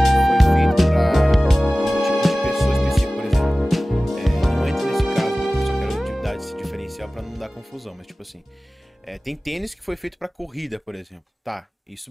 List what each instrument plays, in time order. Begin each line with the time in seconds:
Already playing: fingered electric bass C2, tonewheel organ D#3 A#3 C4 F4 G4, tine electric piano G3 C4 D#4 F4 A#4, violin section A#4 A#5, flugelhorn G5
0.05 closed hi-hat
0.39 fingered electric bass D#2, tine electric piano F#3 C4 D#4 F4 A#4, kick, closed hi-hat
0.46 tine electric piano G3
0.71 flugelhorn D5
0.77 fingered electric bass D#2, flugelhorn D#5, snare, closed hi-hat
1.12 fingered electric bass C#2, tine electric piano G#3 C#4 D#4 F4 A#4, tonewheel organ G#3 A#3 C#4 D#4, violin section G#4 G#5, closed hi-hat
1.34 kick
1.45 flugelhorn C5
1.50 flugelhorn C#5, kick, closed hi-hat
1.87 closed hi-hat
2.23 snare, closed hi-hat
2.44 muted fingered electric bass stroke
2.60 fingered electric bass C2, closed hi-hat
2.97 kick, closed hi-hat
3.33 fingered electric bass C#2, tine electric piano G#3 C#4 D#4 F4 A#4, kick, closed hi-hat
3.71 muted fingered electric bass stroke, snare, closed hi-hat
3.90 fingered electric bass A#1, violin section G#3 G#4
3.99 violin section A#3 A#4
4.06 violin section C4 C5, open hi-hat
4.15 violin section C#4 C#5
4.27 fingered electric bass D2, violin section D#4 D#5, kick
4.35 violin section F4 F5
4.42 fingered electric bass D#2, tonewheel organ D#3 C4 F4 G4, tine electric piano G3 C4 D#4 F4 A#4, violin section G4 G5, kick, closed hi-hat
4.79 flugelhorn G4, closed hi-hat
5.00 kick
5.16 snare, closed hi-hat
5.37 muted fingered electric bass stroke
5.53 fingered electric bass C2, open hi-hat
5.90 flugelhorn C5, closed hi-hat
6.25 fingered electric bass D#2, tine electric piano G3 C4 D#4 F4 A#4, flugelhorn A#4, kick, closed hi-hat
6.63 fingered electric bass D#2, snare, closed hi-hat
6.98 fingered electric bass C#2, tine electric piano G#3 C#4 D#4 F4 A#4, tonewheel organ G#3 C#4 D#4, violin section F4 F5, open hi-hat
7.12 flugelhorn G4
7.19 flugelhorn G#4, kick
7.36 kick, closed hi-hat
7.72 closed hi-hat
8.08 snare, closed hi-hat
8.29 muted fingered electric bass stroke
8.45 fingered electric bass C2, flugelhorn A#4, closed hi-hat
8.66 flugelhorn C5
8.80 fingered electric bass A#1, tine electric piano G#3 C4 D4 F4 A#4, tonewheel organ D4, violin section G#4 G#5, closed hi-hat
9.03 fingered electric bass A#2
9.16 fingered electric bass A#1, tine electric piano G#3 C4 D4 F4 A#4, kick, closed hi-hat
9.38 fingered electric bass C2
9.55 fingered electric bass A#1, snare
9.91 fingered electric bass A1, mid tom
10.11 floor tom